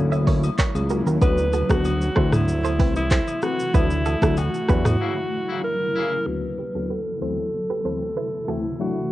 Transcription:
Already playing: D2 F#3 A#3 C#4 E4
0.12 C#5 E5, high agogo, shaker
0.27 F#3 A#3 C#4 E4 A#4 C#5, kick, open hi-hat
0.43 high agogo, shaker
0.58 A#4 C#5, kick, clap, low woodblock, shaker
0.75 C#2, high agogo, shaker
0.89 F#3 A#3 C#4 E4 F#4 A#4, shaker
1.06 D#2 F#4 A#4, shaker
1.21 D2 F#3 B3 D4 F#4 B4, kick, high agogo, shaker
1.38 shaker
1.53 F#4 A4, high agogo, shaker
1.69 D2 F#3 B3 D4 F#4 G4 B4, kick, cross-stick, shaker
1.84 high agogo, shaker
2.01 shaker
2.16 D2 C3 E3 A3 C4 E4 A4 C5, kick, cross-stick
2.32 E4, cross-stick, mid tom, high agogo, shaker
2.48 shaker
2.64 A4 C5, high agogo, shaker
2.79 C2 E3 A3 C4 E4 G4 B4, kick, open hi-hat
2.96 E4, high agogo, shaker
3.11 A4 C5, kick, clap, low woodblock, shaker
3.28 high agogo, shaker
3.42 E3 A3 C4 E4 F#4, cross-stick, shaker
3.60 shaker
3.74 D2 F#3 A3 D4 E4 F#4 B4, kick, high agogo, shaker
3.90 shaker
4.06 F#4 A4, high agogo, shaker
4.22 D2 F#3 A3 D4 E4 F#4 A4, kick, cross-stick, shaker
4.37 F#4, high agogo, low woodblock, shaker
4.54 shaker
4.68 E2 F#3 A3 D4 E4 G4 B4, kick, cross-stick, shaker
4.85 cross-stick, mid tom, high agogo, shaker
5.00 C#3 A#3 E4
5.49 C#3 A#3 E4
5.64 A#4
5.95 C#3 A#3 E4
6.27 D2 F#3 B3 D4 F#4 B4
6.59 G4 B4
6.75 D2 F#3 B3 D4 F#4 A4
6.90 F#4 A4 B4
7.21 D2 C3 E3 A3 C4 E4 A4 C5
7.70 G4 B4
7.84 D2 E3 A3 C4 E4 A4 C5
8.17 E4 B4
8.48 D2 E3 A3 C4 E4 F#4 A4
8.79 F#3 A3 D4 E4 F#4

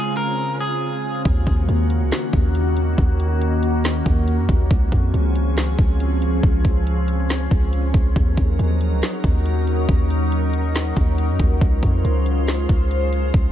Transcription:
Already playing: C#3 G#3 C4 F4 G#4
0.17 A#4
0.60 G#4
1.25 D#2 D#3 A#3 C#4 F#4, kick, closed hi-hat
1.47 D#2, kick, closed hi-hat
1.69 D#2, closed hi-hat
1.90 closed hi-hat
2.01 C#2
2.11 snare, closed hi-hat
2.33 D#2, kick, closed hi-hat
2.55 closed hi-hat
2.77 closed hi-hat
2.98 D#2, kick, closed hi-hat
3.20 closed hi-hat
3.41 closed hi-hat
3.63 closed hi-hat
3.84 snare, closed hi-hat
4.06 D#2, kick, closed hi-hat
4.28 closed hi-hat
4.38 F#2
4.49 D#2, kick, closed hi-hat
4.71 C#2 F3 C4 G#4, kick, closed hi-hat
4.92 F2, kick, closed hi-hat
5.14 C#2, closed hi-hat
5.35 closed hi-hat
5.57 snare, closed hi-hat
5.78 C#2, kick, closed hi-hat
6.00 closed hi-hat
6.22 closed hi-hat
6.43 C#2, kick, closed hi-hat
6.65 C#2, kick, closed hi-hat
6.87 closed hi-hat
7.08 closed hi-hat
7.29 snare, closed hi-hat
7.51 C#2, kick, closed hi-hat
7.73 closed hi-hat
7.94 C#2, kick, closed hi-hat
8.16 D#2 F#3 C#4 D#4 A#4, kick, closed hi-hat
8.37 D#2, kick, closed hi-hat
8.59 D#2, closed hi-hat
8.81 closed hi-hat
8.92 C#2
9.02 snare, closed hi-hat
9.24 D#2, kick, closed hi-hat
9.46 closed hi-hat
9.67 closed hi-hat
9.89 D#2, kick, closed hi-hat
10.10 closed hi-hat
10.32 closed hi-hat
10.53 closed hi-hat
10.75 snare, closed hi-hat
10.96 D#2, kick, closed hi-hat
11.18 closed hi-hat
11.29 F#2
11.40 D#2, kick, closed hi-hat
11.61 C#2 G#3 F4 C5, kick, closed hi-hat
11.83 F2, kick, closed hi-hat
12.05 C#2, closed hi-hat
12.26 closed hi-hat
12.47 snare, closed hi-hat
12.69 C#2, kick, closed hi-hat
12.91 closed hi-hat
13.13 closed hi-hat
13.34 C#2, kick, closed hi-hat

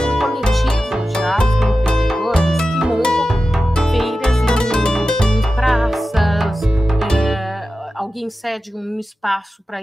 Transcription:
Already playing: D2 D4 F4 A4 B4
0.21 darbuka tek
0.43 A1 A3 C5, darbuka tek
0.67 D5, darbuka tek
0.79 darbuka tek
0.90 A1 D4 F4 A4, darbuka tek
1.03 darbuka tek
1.15 D5, darbuka tek
1.38 A1 A3 C5, darbuka dum
1.62 darbuka tek
1.86 E4 A4 C5, darbuka tek
2.10 darbuka tek
2.34 E2 E3 D5, darbuka tek
2.59 E5
2.71 darbuka tek
2.81 E2 E4 A4 C5, darbuka tek
2.94 darbuka tek
3.05 B4
3.30 E1 E3, darbuka dum
3.54 darbuka tek
3.76 D4 E4 A4 B4, darbuka tek
4.00 darbuka tek
4.24 B1 B2 A4, darbuka tek
4.47 B4, darbuka tek
4.56 A4 B4, darbuka tek
4.70 B1 D4 E4 G#4 C5, darbuka tek
4.83 D5, darbuka tek
4.95 darbuka tek
5.08 C5
5.19 A1 A3 D5, darbuka dum
5.44 darbuka tek
5.57 darbuka tek
5.67 E4 A4 E5, darbuka tek
5.93 darbuka tek
6.14 E2 E3, darbuka tek, darbuka dum
6.41 darbuka tek
6.62 A1 E4 A4 C#5, darbuka dum
6.77 darbuka dum
6.89 darbuka tek
7.01 darbuka tek
7.10 D2 D3 A3 D4 F4 A4 D5, darbuka dum

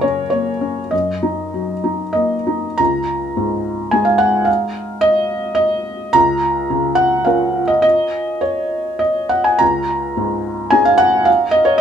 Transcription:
Already playing: F#2 C#3 C#4 A#4
0.01 C#4 C#5
0.30 A#3 C#5
0.61 C#4
0.91 F#2 D#5
1.23 D#4
1.54 F#3
1.84 D#4
2.13 A#3 D#5
2.47 D#4
2.78 C#2 A#5
3.37 G#2
3.91 G#3 D#4 G#4 G#5
4.05 F5
4.18 F#5
4.45 F5
5.01 D#5
5.55 D#5
6.13 C#2 A#5
6.70 C#3
6.95 F#5
7.25 C#4 F4 A#4 F5
7.68 D#5
7.82 D#5
8.41 C#5
8.99 D#5
9.29 F#5
9.44 G#5
9.59 C#2 A#5
10.17 G#2
10.70 C#4 D#4 G#4 G#5
10.85 F5
10.98 F#5
11.25 F5
11.51 D#5
11.65 C#5

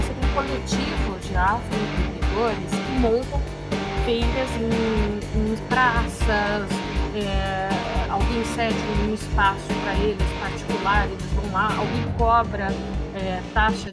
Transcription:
Already playing: G1
0.22 G1 G3 A#3 D4 G4, kick, ride, shaker
0.47 C2, ride, shaker
0.60 shaker
0.71 G3 A#3 D4 G4, snare, ride, shaker
0.84 G1, snare, shaker
0.97 kick, ride, shaker
1.09 shaker
1.22 F1, ride, shaker
1.35 kick
1.47 ride, shaker
1.59 shaker
1.71 G1 G3 A#3 D4 G4, snare, ride, shaker
1.84 shaker
1.97 D2, kick, ride, shaker
2.22 G1 G3 A#3 D4 G4, kick, ride, shaker
2.47 G1, ride, shaker
2.60 shaker
2.72 G3 A#3 D4 G4, snare, ride, shaker
2.85 F1, shaker
2.97 kick, ride, shaker
3.10 shaker
3.22 G1, ride, shaker
3.35 kick, shaker
3.47 ride, shaker
3.60 shaker
3.71 G3 A#3 D4 G4, snare, ride, shaker
3.84 G1, shaker
3.97 kick, ride, shaker
4.10 shaker
4.22 G1 F3 A#3 D4 A#4, kick, ride, shaker
4.46 D2, ride, shaker
4.59 shaker
4.71 F3 A#3 D4 A#4, snare, ride, shaker
4.84 G1, shaker
4.97 kick, ride, shaker
5.10 shaker
5.21 G1, ride, shaker
5.34 kick, shaker
5.46 ride, shaker
5.60 shaker
5.70 G1 F3 A#3 D4 A#4, snare, ride, shaker
5.85 shaker
5.96 F2, kick, ride, shaker
6.08 snare
6.20 G1 F3 A#3 D4 A#4, kick, ride, shaker
6.34 snare
6.46 G1, ride
6.59 shaker
6.70 F3 A#3 D4 A#4, snare, ride, shaker
6.84 G1, shaker
6.95 kick, ride, shaker
7.09 shaker
7.21 G1, ride, shaker
7.33 kick, shaker
7.46 ride, shaker
7.59 shaker
7.70 F3 A#3 D4 A#4, snare, ride, shaker
7.83 G1, shaker
7.95 kick, ride, shaker
8.09 snare
8.20 G1 F3 A#3 D4 A#4, kick, ride, shaker
8.45 D2, ride, shaker
8.57 shaker
8.70 F3 A#3 D4 A#4, snare, ride, shaker
8.83 G1, shaker
8.94 kick, ride, shaker
9.07 shaker
9.19 G1, ride, shaker
9.32 kick, shaker
9.45 ride, shaker
9.57 shaker
9.69 G1 F3 A#3 D4 A#4, snare, ride, shaker
9.82 shaker
9.94 F2, kick, ride, shaker
10.19 G1 F3 A#3 D4 A#4, kick, ride, shaker
10.32 snare, shaker
10.44 G1, ride, shaker
10.57 snare, shaker
10.69 F3 A#3 D4 A#4, snare, ride, shaker
10.82 G1, shaker
10.94 kick, ride, shaker
11.07 shaker
11.19 G1, ride, shaker
11.32 kick, shaker
11.44 A#1, ride, shaker
11.58 shaker
11.69 A1 F3 A#3 D4 A#4, snare, shaker
11.82 high tom, shaker
11.94 G1, mid tom, shaker
12.07 floor tom, shaker
12.19 G1, kick, ride
12.44 C2, ride
12.69 snare, ride
12.94 G1, kick, ride
13.19 A#1, ride
13.32 snare
13.44 snare, ride
13.56 kick
13.68 snare, ride
13.81 F1

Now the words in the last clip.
Você tem coletivos de afroempreendedores que montam feiras em, em praças, é, alguém cede um espaço para eles particular, eles vão lá, alguém cobra é, taxa